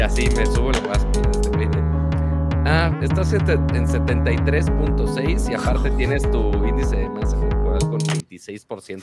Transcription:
0.00 0.25 G#1 loud
0.00 1.13 G#3 loud
0.00 0.35 B3 medium
0.00 0.51 C#4 medium
0.16 closed hi-hat medium
0.21 closed hi-hat medium
0.26 0.54 G#1 loud
0.26 kick medium
0.26 closed hi-hat medium
0.31 closed hi-hat medium
0.36 0.74 B3 medium
0.36 closed hi-hat medium
0.45 closed hi-hat soft
0.55 0.74 G#1 loud
0.55 kick medium
0.55 cross-stick medium
0.55 closed hi-hat medium
0.75 3.85 B3 medium
0.75 clap loud
0.75 closed hi-hat medium
0.85 cross-stick loud
0.94 1.23 G#1 loud
0.94 kick loud
0.94 closed hi-hat medium
1.14 1.58 G#3 medium
1.14 closed hi-hat medium
1.24 1.45 G#1 loud
1.24 kick medium
1.34 closed hi-hat soft
1.34 open hi-hat medium
1.43 1.53 B1 loud
1.43 closed hi-hat medium
1.53 1.72 D#2 loud
1.53 2.70 D#3 loud
1.73 2.10 D#2 loud
1.92 2.31 C#4 medium
2.12 2.50 D#2 loud
2.32 3.49 C#4 medium
2.51 2.92 D#2 loud
2.71 3.09 D#3 medium
2.90 3.02 D#3 loud
3.00 3.10 D#2 medium
3.10 3.31 D#2 loud
3.10 4.27 D#3 medium
3.30 3.39 F#2 medium
3.39 3.68 D#2 loud
3.49 3.88 C#4 medium
3.69 4.07 D#2 loud
3.89 6.78 C#4 medium
4.08 4.36 D#2 loud
4.28 4.72 D#3 medium
4.37 4.66 D#2 loud
4.67 4.86 G#1 loud
4.67 5.83 G#3 medium
4.87 5.05 G#1 loud
5.06 5.45 B3 medium
5.26 5.45 G#1 loud
5.45 6.63 B3 medium
5.65 6.06 G#1 loud
5.84 6.22 G#3 medium
6.04 6.15 B2 loud
6.14 6.23 G#1 loud
6.24 6.52 G#1 loud
6.24 7.40 G#3 medium
6.53 6.81 G#1 loud
6.63 7.02 B3 medium
6.83 7.01 G#1 loud
7.02 8.20 B3 medium
7.22 7.50 G#1 loud
7.41 7.86 G#3 medium
7.51 7.72 G#1 loud
7.71 7.80 B1 loud
7.81 8.20 D#3 loud
7.81 closed hi-hat medium
8.00 closed hi-hat medium
8.05 closed hi-hat medium
8.10 clap medium
8.10 closed hi-hat medium
8.15 closed hi-hat medium

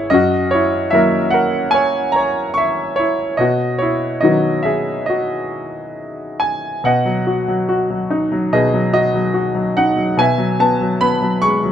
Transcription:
0.00 0.13 E4 medium
0.00 0.13 G#4 medium
0.00 0.13 B4 soft
0.00 0.12 C#5 medium
0.00 0.13 E5 medium
0.00 0.13 G#5 medium
0.10 3.35 F#2 medium
0.10 0.51 F#4 medium
0.10 0.53 D#5 medium
0.51 0.91 E4 soft
0.51 0.93 C#5 medium
0.91 3.35 F#3 soft
0.91 3.36 A#3 soft
0.91 2.98 E4 soft
0.91 1.31 A#4 medium
0.91 1.29 E5 medium
1.31 1.72 A#4 medium
1.31 1.70 F#5 medium
1.71 2.12 C#5 medium
1.71 2.15 G#5 medium
2.12 2.56 A#5 medium
2.16 2.54 C#5 medium
2.54 2.96 E5 medium
2.54 2.94 C#6 medium
2.96 3.37 E4 soft
2.96 3.40 C#5 medium
3.37 6.79 B2 medium
3.37 3.79 F#4 soft
3.37 3.81 D#5 medium
3.78 4.20 E4 soft
3.78 4.23 C#5 medium
4.21 6.80 D#3 soft
4.21 6.79 F#3 soft
4.21 6.80 B3 soft
4.21 4.63 F#4 soft
4.21 4.65 D#5 medium
4.63 5.04 G#4 soft
4.63 5.03 E5 medium
5.06 6.37 F#4 soft
5.06 6.35 D#5 medium
6.40 6.85 G#5 medium
6.84 8.51 B2 soft
6.84 8.51 D#5 medium
6.84 8.59 F#5 medium
7.05 7.47 F#3 soft
7.27 7.67 F#4 soft
7.48 7.89 F#3 soft
7.69 8.92 F#4 soft
7.90 8.30 F#3 soft
8.10 9.73 D#4 soft
8.32 8.72 F#3 soft
8.53 10.15 B2 medium
8.53 10.16 G#4 soft
8.53 8.92 D#5 medium
8.74 9.13 F#3 soft
8.93 9.32 F#4 soft
8.93 9.80 D#5 medium
9.15 9.53 F#3 soft
9.34 10.16 F#4 soft
9.55 9.95 F#3 soft
9.77 10.18 D#4 soft
9.77 10.16 F#5 medium
9.96 10.18 F#3 soft
10.17 11.72 B2 medium
10.17 11.72 E5 medium
10.17 10.58 G#5 medium
10.38 10.80 F#3 soft
10.60 11.00 B3 soft
10.60 11.03 A5 medium
10.81 11.21 F#3 soft
11.01 11.72 B3 medium
11.01 11.40 B5 medium
11.22 11.62 F#3 soft
11.42 11.72 G#3 soft
11.42 11.72 C#6 medium
11.63 11.72 F#3 soft

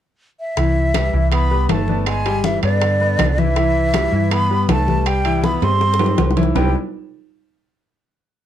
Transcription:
0.40 1.29 E5 medium
0.57 1.09 C2 medium
0.57 0.88 E3 medium
0.57 0.88 E4 medium
0.57 0.88 E5 medium
0.57 high bongo medium
0.57 high conga soft
0.57 high timbale medium
0.76 high conga soft
0.94 1.10 G3 medium
0.94 1.10 G4 medium
0.94 1.10 B4 medium
0.94 high bongo medium
0.94 high conga medium
0.94 high timbale medium
0.94 low timbale medium
1.13 1.65 C2 medium
1.13 1.44 E3 medium
1.13 1.44 E4 medium
1.13 1.44 E5 medium
1.13 high conga soft
1.32 1.67 B3 medium
1.32 1.67 B5 medium
1.32 high bongo medium
1.32 high conga soft
1.32 high timbale medium
1.50 1.82 G3 medium
1.50 1.82 G4 medium
1.50 1.82 B4 medium
1.50 high conga soft
1.69 2.57 G1 medium
1.69 2.04 A3 medium
1.69 2.05 A5 medium
1.69 high bongo medium
1.69 low bongo medium
1.69 high conga medium
1.69 high timbale medium
1.69 low timbale medium
1.88 2.19 B3 medium
1.88 2.19 B4 medium
1.88 2.19 D5 medium
1.88 high conga medium
2.06 2.46 G#3 medium
2.06 2.46 G#5 medium
2.06 high bongo medium
2.06 high conga soft
2.06 high timbale medium
2.25 2.56 G3 medium
2.25 2.56 G4 medium
2.25 2.57 G5 medium
2.25 high bongo soft
2.25 high conga soft
2.25 high timbale medium
2.44 2.63 E3 medium
2.44 2.63 E5 medium
2.44 high bongo medium
2.44 high conga medium
2.44 low timbale medium
2.63 3.15 G2 medium
2.63 3.40 D3 medium
2.63 2.94 B3 medium
2.63 2.94 B4 medium
2.63 3.40 D5 loud
2.63 2.94 D5 medium
2.63 high bongo soft
2.63 high conga soft
2.63 high timbale medium
2.82 high bongo medium
2.82 high conga soft
2.82 high timbale medium
3.00 3.31 B3 medium
3.00 3.32 B4 medium
3.00 3.32 D5 medium
3.00 high bongo soft
3.00 high conga soft
3.19 4.07 C2 medium
3.19 high bongo medium
3.19 low bongo medium
3.19 high conga medium
3.19 high timbale medium
3.19 low timbale medium
3.38 4.33 E3 medium
3.38 3.53 E3 medium
3.38 3.54 E4 medium
3.38 3.54 E5 medium
3.38 4.34 E5 loud
3.38 high conga medium
3.56 3.87 E3 medium
3.56 3.88 E4 medium
3.56 3.88 E5 medium
3.56 high bongo medium
3.56 high conga soft
3.56 high timbale medium
3.75 high conga soft
3.94 4.10 G3 medium
3.94 4.10 G4 medium
3.94 4.10 B4 medium
3.94 high bongo medium
3.94 high conga medium
3.94 high timbale medium
3.94 low timbale medium
4.12 4.65 G2 medium
4.12 4.44 E3 medium
4.12 4.44 E4 medium
4.12 4.44 E5 medium
4.12 high conga soft
4.31 4.69 B3 medium
4.31 4.69 B5 loud
4.31 high bongo medium
4.31 high conga soft
4.31 high timbale medium
4.50 4.81 G3 medium
4.50 4.81 G4 medium
4.50 4.81 B4 medium
4.50 high conga soft
4.69 5.56 C2 medium
4.69 5.08 A3 medium
4.69 5.08 A5 medium
4.69 high bongo medium
4.69 low bongo medium
4.69 high conga medium
4.69 high timbale medium
4.69 low timbale medium
4.88 5.18 G3 medium
4.88 5.18 G4 medium
4.88 5.19 B4 medium
4.88 high conga medium
5.06 5.46 G3 medium
5.06 5.45 G5 medium
5.06 high bongo medium
5.06 high conga soft
5.06 high timbale medium
5.25 5.56 E3 medium
5.25 5.56 E4 medium
5.25 5.56 E5 medium
5.25 high bongo soft
5.25 high conga soft
5.25 high timbale medium
5.43 5.64 B3 medium
5.43 5.65 B5 loud
5.43 high bongo medium
5.43 high conga medium
5.43 low timbale medium
5.62 6.14 G2 medium
5.62 5.93 G3 medium
5.62 6.37 C4 medium
5.62 5.93 G4 medium
5.62 5.93 C5 medium
5.62 6.38 C6 loud
5.62 high bongo soft
5.62 high conga soft
5.62 high timbale medium
5.80 high bongo medium
5.80 high conga soft
5.94 high bongo medium
5.99 6.30 G3 medium
5.99 6.30 G4 medium
5.99 6.31 C5 medium
5.99 high conga soft
5.99 low timbale loud
6.06 low bongo medium
6.18 6.51 C2 medium
6.18 low bongo medium
6.18 high conga medium
6.18 low timbale medium
6.30 low bongo medium
6.36 6.52 E3 medium
6.36 6.52 E4 medium
6.36 6.52 E5 medium
6.36 high conga medium
6.36 low timbale medium
6.43 low bongo medium
6.55 6.73 C2 medium
6.55 6.73 C3 medium
6.55 6.73 G3 medium
6.55 6.73 B3 medium
6.55 6.73 C4 medium
6.55 6.73 D4 medium
6.55 6.73 E4 medium
6.55 6.73 G5 medium
6.55 low bongo medium
6.55 low conga medium
6.55 low timbale medium

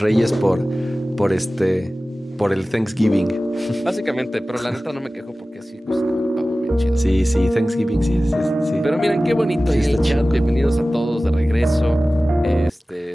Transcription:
0.10 2.94 C3 medium
0.10 2.95 A#3 medium
0.10 2.95 D#4 medium
0.10 2.96 F4 medium
0.15 2.97 G4 medium
0.15 2.97 C5 medium
2.99 5.83 A#3 medium
2.99 5.84 D4 medium
2.99 5.84 F4 medium
3.04 5.85 A4 medium
3.04 3.10 C5 medium
3.12 5.89 D5 medium
5.87 6.69 B3 medium
5.87 6.70 D#4 medium
5.87 6.70 E4 medium
5.87 6.71 F#4 medium
5.87 6.71 C#5 medium
6.69 7.48 C2 loud
6.69 7.32 A#3 medium
6.69 7.31 A#4 medium
7.35 7.93 A#3 medium
7.35 8.36 A#4 medium
7.93 8.30 A#1 loud
7.93 8.51 D#3 medium
7.93 8.51 F3 medium
7.93 8.51 A#3 medium
7.93 8.52 D4 medium
8.33 8.97 D#4 medium
8.33 9.01 D#5 loud
8.99 9.54 F4 medium
8.99 9.52 F5 medium
9.16 9.53 D#3 soft
9.16 9.53 F3 soft
9.16 9.53 A#3 soft
9.16 9.53 D4 medium
9.58 9.95 B1 loud
9.98 10.77 C2 loud
9.98 10.56 D#3 soft
9.98 10.56 F3 soft
9.98 10.61 A#3 medium
9.98 10.57 D4 medium
9.98 10.60 A#4 medium
10.64 11.59 A#3 medium
10.64 11.65 A#4 medium
11.23 12.41 D2 loud
11.63 12.00 C3 soft
11.63 12.00 F3 soft
11.63 12.00 A#3 soft
11.63 12.25 D#4 medium
11.63 12.00 D5 medium
11.63 12.31 D#5 loud
12.29 12.44 F4 medium
12.29 12.45 F5 medium
12.45 12.70 D#2 medium
12.45 12.70 C4 medium
12.45 12.70 C5 medium

